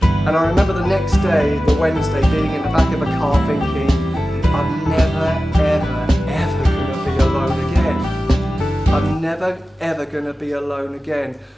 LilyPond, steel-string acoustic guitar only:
\new Staff \with { instrumentName = "Steel-string acoustic guitar" } { \clef bass \time 4/4 \key g \major \tempo 4 = 109 <g, d e g b e'>8 <e g b e'>8 <e g b e'>8 <e g b e'>8 <g, d e g b e'>8 <e g b e'>8 <e g b e'>8 <e g b e'>8 | <a, e g c' e'>8 <g c' e'>8 <e g c' e'>8 <g c' e'>8 <a, e g c' e'>8 <g c' e'>8 <e g c' e'>8 <g c' e'>8 | <e, b, e g d' e'>8 <e g d' e'>8 <e g d' e'>8 <e g d' e'>8 <e, b, e g d' e'>8 <e g d' e'>8 <e g d' e'>8 <e g d' e'>8 | <e, b, e g d' e'>8 <e g d' e'>8 <e g d' e'>8 <e g d' e'>8 <e, b, e g d' e'>8 <e g d' e'>8 <e g d' e'>8 <e g d' e'>8 |
<g, d e g b e'>8 r2. r8 | }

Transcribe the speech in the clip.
And I remember the next day, the Wednesday, being in the back of a car thinking, I'm never, ever, ever going to be alone again. I'm never, ever going to be alone again.